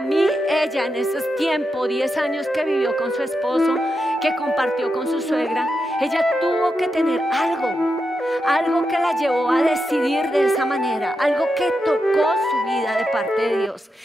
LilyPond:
\new Staff \with { instrumentName = "Flute" } { \time 4/4 \key e \minor \tempo 4 = 71 g'16 d''16 e''16 c''16 g'16 c''16 b'16 d''16 g'16 d''16 e''16 c''16 g'16 c''16 b'16 d''16 | e'16 g''16 a''16 fis''16 d''16 b'16 g'16 e'16 dis'16 a''16 b''16 g''16 e''16 c''16 a'16 fis'16 | e'16 g''16 a''16 fis''16 e'16 fis''16 b'16 g''16 e'16 g''16 a''16 fis''16 e'16 fis''16 b'16 g''16 | \key g \lydian g'16 g''16 a''16 fis''16 d''16 cis''16 b'16 a'16 g'16 a''16 b''16 g''16 e''16 cis''16 a'16 g'16 | }